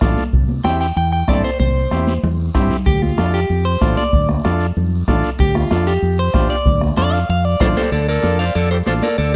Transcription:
0.01 A1 D4 F4 A4, bombo low, bombo rim, high conga, low conga, short guiro
0.17 high conga, short guiro
0.33 C2, bombo low, high conga, long guiro
0.49 high conga
0.64 E2 C4 E4 G4 G5, bombo rim, high conga, short guiro
0.81 G5, short guiro
0.96 E2 G5, high conga, long guiro
1.13 G5
1.28 G2 C4 E4 A4 D5, bombo low, bombo rim, high conga, short guiro
1.44 C5, short guiro
1.60 C2 C5, bombo low, high conga, long guiro
1.91 E2 C4 E4 G4, bombo rim, high conga, short guiro
2.07 high conga, short guiro
2.23 E2, low conga, long guiro
2.54 G2 C4 E4 G4, bombo low, bombo rim, low conga, short guiro
2.71 low conga, short guiro
2.86 D2 G4, bombo low, high conga, long guiro
3.02 F4, high conga
3.18 F2 D4 F4 A4, bombo rim, high conga, short guiro
3.34 G4, short guiro
3.49 F2, high conga, long guiro
3.65 C5
3.81 A1 D4 F4 A4, bombo low, bombo rim, high conga, short guiro
3.97 D5, high conga, short guiro
4.13 D2, bombo low, high conga, long guiro
4.29 bombo rim, high conga
4.44 F2 D4 F4 A4, bombo rim, high conga, short guiro
4.60 short guiro
4.76 F2, high conga, low conga, long guiro
5.08 A1 D4 F4 A4, bombo low, bombo rim, high conga, low conga, short guiro
5.24 short guiro
5.39 D2 G4, bombo low, high conga, long guiro
5.55 F4, bombo rim, high conga
5.71 F2 D4 F4 A4, bombo rim, high conga, short guiro
5.87 G4, short guiro
6.02 F2, high conga, long guiro
6.19 C5
6.34 A1 D4 F4 G4, bombo low, bombo rim, high conga, short guiro
6.50 D5, short guiro
6.66 D2, bombo low, high conga, long guiro
6.81 bombo rim, high conga
6.97 F2 D4 F4 A4 D5, bombo rim, high conga, short guiro
7.13 F5, short guiro
7.29 F2 F5, high conga, long guiro
7.45 D5
7.60 A1 D4 F4 A4 C5, bombo low, bombo rim, high conga, low conga, short guiro
7.77 G4 A4 C5, high conga, short guiro
7.92 D2 A4 D5, high conga, long guiro
8.09 A4 A#4 D5
8.22 F2 D4 F4 A4, high conga, short guiro
8.39 C5 D5 F5, short guiro
8.55 F2 A4 D5, high conga, long guiro
8.71 G4 A4 C5
8.86 A1 D4 F4 A4 C5, high conga, short guiro
9.02 A4 A#4 D5, high conga, short guiro
9.18 D2 A4 D5, high conga, long guiro

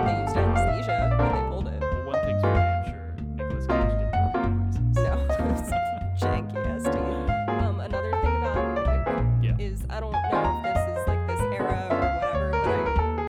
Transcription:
0.03 G1 F5
0.27 A4
0.35 F1 F3 A3 A#3 G4 D5
0.55 F5
0.67 A1 E5
0.89 F5
0.98 A#1 E5
1.11 D5
1.19 D3 A#3 C4 D4 A#4
1.30 C2 A4
1.61 D2
1.81 C5
1.92 E2
2.14 D#5
2.23 G2
2.43 E3 G3 A3 F4
2.55 F2 F5
2.87 E2
3.18 D2
3.39 C5
3.50 C2
3.69 C3 F#3 A#3 F4 D#5
3.81 G#1
4.13 F1 F#5
4.32 C3 F#3 A#3 F4, muted upright bass stroke
4.43 F#1
4.75 A#1
4.96 C#5
5.07 C#2
5.29 D#5
5.39 D#2 C3 F3 A#3 D#4
5.49 C#2
5.59 C2
5.69 F2 F5
6.01 F#2
6.21 D#3 G#3 B3 F#4
6.32 G#2
6.55 C5
6.64 D#2
6.84 D3 B3 C#4 F4 C#5
6.95 C#2
7.27 G#2 F5
7.48 F#3 A#3 F4 G#4
7.59 F#2
7.90 F2 C5
8.13 A4
8.23 D#2 A#4
8.45 C5
8.54 C#2 F#3 A#3 F4 G#4 C#5
8.76 D5
8.85 C2 E5
9.06 E3 A#3 C4 G#4, muted upright bass stroke
9.18 A#1
9.49 G#1
9.80 C2
10.12 F2 G#5
10.24 F#5
10.32 D#3 G#3 C4 F4 G#5, muted upright bass stroke
10.44 D#2 A#5
10.64 F5
10.75 F2 D#5
10.96 C5
11.07 F2 G#4
11.28 A#4
11.39 G#2 B4
11.59 D3 G#3 B3 F#4, muted upright bass stroke
11.70 F#2
11.90 D3 B3 C#4 F4 E5
12.02 C#2 F5
12.21 D5, muted upright bass stroke
12.33 D2 C#5
12.53 A#4
12.64 F#2 F#3 A3 E4 G#4 B4
12.75 E2
12.85 C#2 A#4
12.96 D#2 A4
13.18 G#4

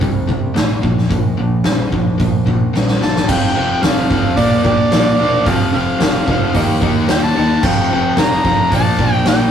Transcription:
0.00 C2 C3 G3, kick, open hi-hat
0.27 C3 G3, kick
0.54 A1 C3 A3, snare, open hi-hat
0.82 A#1 A#2 F3, kick
0.98 snare
1.09 A#1 A#2 F3, kick, open hi-hat
1.37 A#1 A#2 F3
1.64 A#1 A#2 G3, snare, open hi-hat
1.92 A#1 A#2 F3, kick
2.18 A#1 A#2 F3, kick, open hi-hat
2.46 A#2 F3, kick
2.73 A#1 A#2 G3, snare
2.87 snare
3.01 G1 A#2 F3 A5, snare
3.16 snare
3.27 F1 F2 C3 F3 A4 C5 F5 G5, kick, crash
3.55 F1 F2 C3 F3 A4 C5 F5
3.82 F1 F2 C3 F3 A4 C5 F5, snare, open hi-hat
4.09 F1 F2 C3 F3 A4 C5 F5, kick
4.36 A#1 A#2 F3 A#3 A#4 D5 F5, kick, open hi-hat
4.64 A#1 A#2 F3 A#3 A#4 D5 G5, kick
4.91 A#1 A#2 F3 A#3 A#4 D5 F5, snare, open hi-hat
5.18 E1 A#2 F3 A#3 A#4 D5 F5
5.45 F1 F2 C3 F3 A4 C5 F5, kick, open hi-hat
5.72 F1 F2 C3 F3 A4 C5 F5
5.99 F1 F2 C3 F3 A4 C5 F5, snare, open hi-hat
6.27 F1 F2 C3 F3 A4 C5 D#5, kick
6.54 D#2 D#3 A#3 D#4 G4 A#4 D#5, kick, open hi-hat
6.81 D#2 D#3 A#3 D#4 G4 A#4 D#5, kick
7.08 D#2 D#3 A#3 D#4 G4 A#4 D#5 G5, snare, open hi-hat
7.23 A5
7.35 D#2 D#3 A#3 D#4 G4 A#4 D#5
7.63 F1 F2 C3 F3 A4 C5 F5 G5, kick, crash
7.91 F1 F2 C3 F3 A4 C5 G5
8.17 F1 F2 C3 F3 A4 C5 F5 A#5, snare, open hi-hat
8.44 F1 F2 C3 F3 A4 C5 F5, kick
8.70 A#1 A#2 F3 A#3 A#4 D5 F5 A5, kick, open hi-hat
8.97 A#1 A#2 F3 A#3 A#4 D5 G5, kick
9.24 A#1 A#2 F3 A#3 A#4, snare, open hi-hat
9.28 D5 G5

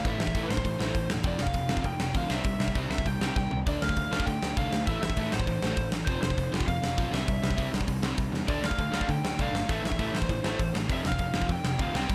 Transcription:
0.05 A1 A2 E3 A3 E5, kick, open hi-hat
0.19 A1 A2 E3 E5, snare
0.27 kick
0.35 A1 A2 E3 A3, kick, open hi-hat
0.43 B4
0.49 A1 A2 E3 C5, snare
0.57 kick
0.64 A1 A2 E3, kick, open hi-hat
0.79 A1 A2 E3 A3, snare
0.95 A1 A2 E3, kick, open hi-hat
1.08 E1 A2 E3, snare
1.23 F1 F2 C3 F3 D5, kick, open hi-hat
1.39 F1 F2 C3 F5, snare
1.47 kick
1.54 F1 F2 C3, kick, open hi-hat
1.69 F1 F2 C3 F3, snare
1.77 kick
1.84 F2 C3 G5, kick, open hi-hat
2.00 F1 F2 C3, snare
2.14 D2 F2 C3 F3 F5, kick, open hi-hat
2.30 C2 C3 G3 C4 E5, snare
2.44 C2 C3 G3, kick, open hi-hat
2.59 C2 C3 G3, snare
2.68 kick
2.75 C2 C3 G3 C4, kick, open hi-hat
2.89 C2 C3 G3 E5, snare
2.98 kick
3.06 C2 C3 G3 G5, kick, open hi-hat
3.19 C2 C3 G3 C4, snare
3.36 C2 C3 G3 G5, kick, snare
3.50 C2 C3 G3, floor tom
3.66 D2 D3 A3 D4 D5, kick, open hi-hat
3.82 D2 D3 A3 F5, snare
3.89 kick
3.96 D2 D3 A3, kick, open hi-hat
4.11 D2 D3 A3 D4, snare
4.20 kick
4.26 D3 A3 G5, kick, open hi-hat
4.43 D2 D3 A3, snare
4.57 C2 D3 A3 D4 F5, kick, open hi-hat
4.73 D2 D3 A3, snare
4.87 A1 A2 E3 A3 E5, kick, open hi-hat
5.02 A1 A2 E3 E5, snare
5.10 kick
5.17 A1 A2 E3 A3, kick, open hi-hat
5.32 A1 A2 E3 C5, snare
5.40 kick
5.47 A1 A2 E3, kick, open hi-hat
5.62 A1 A2 E3 A3, snare
5.77 A1 A2 E3, kick, open hi-hat
5.92 A1 A2 E3, snare
6.06 F1 F2 C3 F3 C5, kick, open hi-hat
6.21 F1 F2 C3 C5, snare
6.30 kick
6.37 F1 F2 C3, kick, open hi-hat
6.52 F1 F2 C3 F3, snare
6.60 kick
6.67 F2 C3 F5, kick, open hi-hat
6.82 F1 F2 C3, snare
6.96 B1 F2 C3 F3, kick, open hi-hat
7.11 C2 C3 G3 C4 E5, snare
7.27 C2 C3 G3, kick, open hi-hat
7.42 C2 C3 G3, snare
7.51 kick
7.57 C2 C3 G3 C4, kick, open hi-hat
7.72 C2 C3 G3, snare
7.81 kick
7.87 C2 C3 G3, kick, open hi-hat
8.02 C2 C3 G3 C4, snare
8.17 C2 C3 G3, kick, open hi-hat
8.32 E2 C3 G3, snare
8.47 D2 D3 A3 D4 D5, kick, open hi-hat
8.61 D2 D3 A3, snare
8.66 F5
8.71 kick
8.78 D2 D3 A3, kick, open hi-hat
8.92 D2 D3 A3 D4, snare
9.01 kick
9.08 D3 A3 G5, kick, open hi-hat
9.24 D2 D3 A3, snare
9.38 C2 D3 A3 D4 F5, kick, open hi-hat
9.53 G1 D3 A3, snare
9.68 A1 A2 E3 A3 E5, kick, open hi-hat
9.82 A1 A2 E3, snare
9.87 E5
9.92 kick
9.99 A1 A2 E3 A3, kick, open hi-hat
10.13 A1 A2 E3 C5, snare
10.22 kick
10.29 A1 A2 E3, kick, open hi-hat
10.44 A1 A2 E3 A3, snare
10.59 A1 A2 E3, kick, open hi-hat
10.74 A1 A2 E3, snare
10.88 F1 F2 C3 F3, kick, open hi-hat
10.93 E5
11.04 F1 F2 C3 F5, snare
11.12 kick
11.19 F1 F2 C3, kick, open hi-hat
11.34 F1 F2 C3 F3, snare
11.42 kick
11.48 F2 C3 G5, kick, open hi-hat
11.64 F1 F2 C3, snare
11.78 D2 F2 C3 F3 F5, kick, open hi-hat
11.94 C2 C3 G3 C4 G5, snare
12.08 C2 C3 G3, kick, open hi-hat

